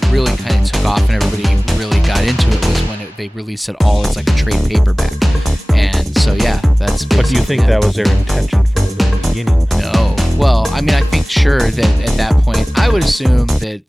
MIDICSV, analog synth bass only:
0, 0, Header, 1, 2, 480
1, 0, Start_track
1, 0, Tempo, 472441
1, 23, Time_signature, 4, 2, 24, 8
1, 13863, End_track
2, 0, Start_track
2, 0, Title_t, "Analog synth bass"
2, 0, Program_c, 0, 38
2, 25, Note_on_c, 0, 43, 94
2, 194, Note_off_c, 0, 43, 0
2, 268, Note_on_c, 0, 31, 97
2, 353, Note_off_c, 0, 31, 0
2, 395, Note_on_c, 0, 43, 41
2, 483, Note_off_c, 0, 43, 0
2, 506, Note_on_c, 0, 43, 96
2, 674, Note_off_c, 0, 43, 0
2, 747, Note_on_c, 0, 31, 102
2, 915, Note_off_c, 0, 31, 0
2, 985, Note_on_c, 0, 43, 95
2, 1072, Note_off_c, 0, 43, 0
2, 1227, Note_on_c, 0, 31, 98
2, 1313, Note_off_c, 0, 31, 0
2, 1355, Note_on_c, 0, 43, 43
2, 1443, Note_off_c, 0, 43, 0
2, 1465, Note_on_c, 0, 43, 87
2, 1634, Note_off_c, 0, 43, 0
2, 1707, Note_on_c, 0, 28, 79
2, 1793, Note_off_c, 0, 28, 0
2, 1945, Note_on_c, 0, 40, 101
2, 2113, Note_off_c, 0, 40, 0
2, 2183, Note_on_c, 0, 28, 100
2, 2271, Note_off_c, 0, 28, 0
2, 2313, Note_on_c, 0, 40, 43
2, 2402, Note_off_c, 0, 40, 0
2, 2424, Note_on_c, 0, 40, 98
2, 2593, Note_off_c, 0, 40, 0
2, 2665, Note_on_c, 0, 28, 101
2, 2904, Note_off_c, 0, 28, 0
2, 3865, Note_on_c, 0, 38, 93
2, 4033, Note_off_c, 0, 38, 0
2, 4104, Note_on_c, 0, 26, 99
2, 4192, Note_off_c, 0, 26, 0
2, 4232, Note_on_c, 0, 38, 43
2, 4322, Note_off_c, 0, 38, 0
2, 4344, Note_on_c, 0, 38, 101
2, 4513, Note_off_c, 0, 38, 0
2, 4584, Note_on_c, 0, 26, 99
2, 4753, Note_off_c, 0, 26, 0
2, 4824, Note_on_c, 0, 38, 99
2, 4911, Note_off_c, 0, 38, 0
2, 5063, Note_on_c, 0, 26, 95
2, 5151, Note_off_c, 0, 26, 0
2, 5190, Note_on_c, 0, 38, 43
2, 5281, Note_off_c, 0, 38, 0
2, 5303, Note_on_c, 0, 38, 85
2, 5473, Note_off_c, 0, 38, 0
2, 5542, Note_on_c, 0, 26, 80
2, 5631, Note_off_c, 0, 26, 0
2, 5784, Note_on_c, 0, 38, 97
2, 5953, Note_off_c, 0, 38, 0
2, 6024, Note_on_c, 0, 26, 94
2, 6111, Note_off_c, 0, 26, 0
2, 6152, Note_on_c, 0, 38, 44
2, 6242, Note_off_c, 0, 38, 0
2, 6265, Note_on_c, 0, 38, 98
2, 6433, Note_off_c, 0, 38, 0
2, 6503, Note_on_c, 0, 26, 100
2, 6672, Note_off_c, 0, 26, 0
2, 6744, Note_on_c, 0, 38, 98
2, 6831, Note_off_c, 0, 38, 0
2, 6984, Note_on_c, 0, 26, 102
2, 7071, Note_off_c, 0, 26, 0
2, 7113, Note_on_c, 0, 38, 42
2, 7202, Note_off_c, 0, 38, 0
2, 7223, Note_on_c, 0, 38, 88
2, 7393, Note_off_c, 0, 38, 0
2, 7465, Note_on_c, 0, 26, 88
2, 7552, Note_off_c, 0, 26, 0
2, 7704, Note_on_c, 0, 43, 97
2, 7873, Note_off_c, 0, 43, 0
2, 7943, Note_on_c, 0, 31, 102
2, 8031, Note_off_c, 0, 31, 0
2, 8073, Note_on_c, 0, 43, 41
2, 8162, Note_off_c, 0, 43, 0
2, 8183, Note_on_c, 0, 43, 99
2, 8353, Note_off_c, 0, 43, 0
2, 8424, Note_on_c, 0, 31, 98
2, 8593, Note_off_c, 0, 31, 0
2, 8664, Note_on_c, 0, 43, 101
2, 8751, Note_off_c, 0, 43, 0
2, 8905, Note_on_c, 0, 31, 100
2, 8992, Note_off_c, 0, 31, 0
2, 9032, Note_on_c, 0, 43, 44
2, 9122, Note_off_c, 0, 43, 0
2, 9143, Note_on_c, 0, 43, 84
2, 9313, Note_off_c, 0, 43, 0
2, 9385, Note_on_c, 0, 28, 81
2, 9472, Note_off_c, 0, 28, 0
2, 9624, Note_on_c, 0, 40, 95
2, 9793, Note_off_c, 0, 40, 0
2, 9864, Note_on_c, 0, 28, 101
2, 9951, Note_off_c, 0, 28, 0
2, 9993, Note_on_c, 0, 40, 45
2, 10082, Note_off_c, 0, 40, 0
2, 10104, Note_on_c, 0, 40, 99
2, 10273, Note_off_c, 0, 40, 0
2, 10344, Note_on_c, 0, 28, 106
2, 10584, Note_on_c, 0, 40, 91
2, 10599, Note_off_c, 0, 28, 0
2, 10825, Note_on_c, 0, 28, 99
2, 10841, Note_off_c, 0, 40, 0
2, 11065, Note_on_c, 0, 40, 90
2, 11080, Note_off_c, 0, 28, 0
2, 11234, Note_off_c, 0, 40, 0
2, 11304, Note_on_c, 0, 28, 91
2, 11391, Note_off_c, 0, 28, 0
2, 11544, Note_on_c, 0, 38, 97
2, 11713, Note_off_c, 0, 38, 0
2, 11783, Note_on_c, 0, 26, 99
2, 11871, Note_off_c, 0, 26, 0
2, 11912, Note_on_c, 0, 38, 43
2, 12002, Note_off_c, 0, 38, 0
2, 12025, Note_on_c, 0, 38, 99
2, 12194, Note_off_c, 0, 38, 0
2, 12265, Note_on_c, 0, 26, 97
2, 12434, Note_off_c, 0, 26, 0
2, 12504, Note_on_c, 0, 38, 96
2, 12591, Note_off_c, 0, 38, 0
2, 12743, Note_on_c, 0, 26, 100
2, 12831, Note_off_c, 0, 26, 0
2, 12873, Note_on_c, 0, 38, 44
2, 12962, Note_off_c, 0, 38, 0
2, 12985, Note_on_c, 0, 38, 88
2, 13153, Note_off_c, 0, 38, 0
2, 13224, Note_on_c, 0, 26, 80
2, 13312, Note_off_c, 0, 26, 0
2, 13465, Note_on_c, 0, 38, 99
2, 13633, Note_off_c, 0, 38, 0
2, 13705, Note_on_c, 0, 26, 97
2, 13792, Note_off_c, 0, 26, 0
2, 13831, Note_on_c, 0, 38, 43
2, 13863, Note_off_c, 0, 38, 0
2, 13863, End_track
0, 0, End_of_file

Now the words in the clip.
really kind of took off and everybody really got into it was when it, they released it all as like a trade paperback. And so yeah, that's basically. But do you think it. that was their intention from the very beginning? No. Well, I mean, I think sure that at that point, I would assume that